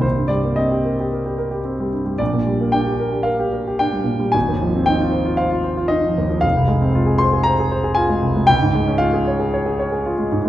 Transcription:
\new Staff \with { instrumentName = "Grand piano" } { \time 4/4 \key f \dorian \tempo 4 = 115 << { c''8 d''8 ees''2~ ees''8 r8 | d''4 g''4 f''4 g''4 | aes''4 g''4 f''4 ees''4 | \key f \minor f''4. c'''8 bes''4 aes''4 |
g''4 f''2~ f''8 r8 | } \\ { c,16 g,16 g16 bes16 c'16 g'16 bes'16 g'16 bes'16 g'16 bes'16 g'16 c'16 g16 g,16 g16 | bes,,16 bes,16 g16 bes16 d'16 g'16 bes'16 g'16 bes'16 g'16 bes'16 g'16 d'16 g16 bes,16 g16 | aes,,16 ees,16 f16 c'16 ees'16 f'16 c''16 f'16 c''16 f'16 c''16 f'16 ees'16 f16 ees,16 f16 | f,,16 c,16 aes16 c'16 f'16 aes'16 c''16 aes'16 c''16 aes'16 c''16 aes'16 f'16 aes16 c,16 aes16 |
des,16 aes,16 aes16 des'16 f'16 aes'16 des''16 aes'16 des''16 aes'16 des''16 aes'16 f'16 aes16 aes,16 aes16 | } >> }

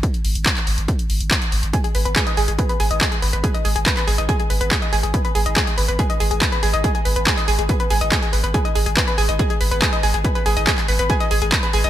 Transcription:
<<
  \new Staff \with { instrumentName = "Synth arpeggio sound" } { \time 4/4 \key gis \minor \tempo 4 = 141 r1 | gis'16 gis'16 b'16 b'16 gis'16 dis''16 gis'16 gis'16 b'16 b'16 gis'16 dis''16 gis'16 gis'16 b'16 b'16 | gis'16 dis''16 gis'16 gis'16 b'16 b'16 gis'16 dis''16 gis'16 gis'16 b'16 b'16 gis'16 dis''16 gis'16 gis'16 | b'16 b'16 gis'16 dis''16 gis'16 gis'16 b'16 b'16 gis'16 dis''16 gis'16 gis'16 b'16 b'16 gis'16 dis''16 |
gis'16 gis'16 b'16 b'16 gis'16 dis''16 gis'16 gis'16 b'16 b'16 gis'16 dis''16 gis'16 gis'16 b'16 b'16 | gis'16 dis''16 gis'16 gis'16 b'16 b'16 gis'16 dis''16 gis'16 gis'16 b'16 b'16 gis'16 dis''16 gis'16 gis'16 | b'16 b'16 gis'16 dis''16 gis'16 gis'16 b'16 b'16 gis'16 dis''16 gis'16 gis'16 b'16 b'16 gis'16 dis''16 | }
  \new Staff \with { instrumentName = "Sub bass" } { \clef bass \time 4/4 \key gis \minor r8 gis,,16 gis,,16 r8 gis,,16 gis,,16 r8 gis,,16 gis,,16 r8 gis,,16 gis,,16 | r8 gis,,16 gis,,16 r8 gis,,16 gis,,16 r8 gis,,16 gis,,16 r8 gis,,16 gis,,16 | r8 gis,,16 gis,,16 r8 gis,,16 gis,,16 r8 gis,,16 gis,,16 r8 gis,,16 gis,,16 | r8 gis,,16 gis,,16 r8 gis,,16 gis,,16 r8 gis,,16 gis,,16 r8 gis,,16 gis,,16 |
r8 gis,,16 gis,,16 r8 gis,,16 gis,,16 r8 gis,,16 gis,,16 r8 gis,,16 gis,,16 | r8 gis,,16 gis,,16 r8 gis,,16 gis,,16 r8 gis,,16 gis,,16 r8 gis,,16 gis,,16 | r8 gis,,16 gis,,16 r8 gis,,16 gis,,16 r8 gis,,16 gis,,16 r8 gis,,16 gis,,16 | }
  \new DrumStaff \with { instrumentName = "Drums" } \drummode { \time 4/4 <hh bd>16 hh16 hho16 hh16 <hc hh bd>16 <hc hh>16 hho16 hh16 <hh bd>16 hh16 hho16 hh16 <hc hh bd>16 hh16 hho16 hh16 | <hh bd>16 hh16 hho16 hh16 <hc hh bd>16 hh16 hho16 hh16 <hh bd>16 hh16 hho16 hh16 <hc hh bd>16 hh16 hho16 hh16 | <hh bd>16 hh16 hho16 hh16 <hc hh bd>16 <hc hh>16 hho16 hh16 <hh bd>16 hh16 hho16 hh16 <hc hh bd>16 hh16 hho16 hh16 | <hh bd>16 hh16 hho16 hh16 <hc hh bd>16 hh16 hho16 hh16 <hh bd>16 hh16 hho16 hh16 <hc hh bd>16 hh16 hho16 hh16 |
<hh bd>16 hh16 hho16 hh16 <hc hh bd>16 <hc hh>16 hho16 hh16 <hh bd>16 hh16 hho16 hh16 <hc hh bd>16 hh16 hho16 hh16 | <hh bd>16 hh16 hho16 hh16 <hc hh bd>16 hh16 hho16 hh16 <hh bd>16 hh16 hho16 hh16 <hc hh bd>16 hh16 hho16 hh16 | <hh bd>16 hh16 hho16 hh16 <hc hh bd>16 <hc hh>16 hho16 hh16 <hh bd>16 hh16 hho16 hh16 <hc hh bd>16 hh16 hho16 hh16 | }
>>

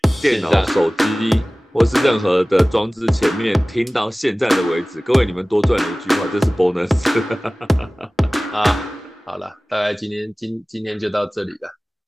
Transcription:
\new DrumStaff \with { instrumentName = "Drums" } \drummode { \time 4/4 \tempo 4 = 94 <cymc hh bd>8. bd16 <hh sn>8 <ss sn>8 <hh bd>8. bd16 <hh ss sn>4 | <hh bd>8. bd16 <hh sn>8 bd8 hh4 <hh ss sn>4 | <hh bd>8. bd16 <hh sn>8 <ss sn>8 <hh bd>8. bd16 <hh ss sn>4 | <hh bd>8. bd16 <hh sn>8 <bd ss sn>8 r4 r4 | }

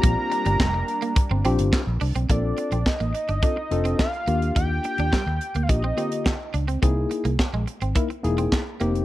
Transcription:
<<
  \new Staff \with { instrumentName = "Analog synth lead" } { \time 4/4 \key bes \major \tempo 4 = 106 bes''2. r4 | d''4 ees''2 f''4 | g''4.~ g''16. f''32 ees''4. r8 | r1 | }
  \new Staff \with { instrumentName = "Tine electric piano" } { \time 4/4 \key bes \major <c' d' f' g'>4 r4. <c' d' f' g'>8 r4 | <c' d' f' a'>4 r4 <c' d' f' a'>8 <c' d' f' a'>8 r8 <bes d' f' g'>8~ | <bes d' f' g'>4 r4 <bes d' f' g'>8 <d bes f' g'>8 r4 | <bes dis' e' gis'>4 r4 <bes dis' e' bes'>8 <bes dis' e' gis'>8 r8 <bes c' ees' g'>8 | }
  \new Staff \with { instrumentName = "Clean electric guitar" } { \time 4/4 \key bes \major bes16 r8 g16 g16 r8 bes16 r16 c'16 c'16 r8. d'16 c'16 | bes16 r8 c'16 r16 bes16 r16 d'16 d'16 r8 c'16 r8 bes16 r16 | ees'16 r8 d'16 g16 r8 bes16 r16 c'16 c'16 r8. d'16 c'16 | c'16 r8 bes16 r16 gis16 r16 c'16 e'16 r8 c'16 r8 bes16 r16 | }
  \new Staff \with { instrumentName = "Analog synth pad" } { \time 4/4 \key bes \major <g bes d'>1 | r1 | r1 | r1 | }
  \new Staff \with { instrumentName = "Fingered electric bass" } { \clef bass \time 4/4 \key bes \major bes,,16 r8 g,,16 f,,8 r8. g,,16 bes,,16 g,,16 r16 bes,,16 c,16 ces,16 | bes,,8 r16 bes,,16 r16 a,,16 r16 g,,16 r8 f,,8 r8 ees,8 | ees,8 r16 ees,16 r16 ees,16 r16 d,16 bes,,8 r4 des,8 | c,8 r16 c,16 r16 bes,,16 r16 gis,,16 r8 e,,8 r8 f,,8 | }
  \new DrumStaff \with { instrumentName = "Drums" } \drummode { \time 4/4 <hh bd>8 hh16 hh16 <hc bd sn>8 hh16 hh16 <hh bd>8 hh16 hh16 <hc bd sn>8 hho16 hh16 | <hh bd>8 hh16 hh16 <hc bd sn>16 hh16 hh16 hh16 <hh bd>8 hh16 hh16 <hc bd sn>16 hh16 hh16 hh16 | <hh bd>8 hh16 hh16 <hc bd sn>8 hh16 hh16 <hh bd>8 hh16 hh16 <hc bd sn>8 hh16 hh16 | <hh bd>8 hh16 hh16 <hc bd sn>8 hh16 hh16 <hh bd>16 hh16 hh16 hh16 <hc bd sn>8 hh16 hh16 | }
>>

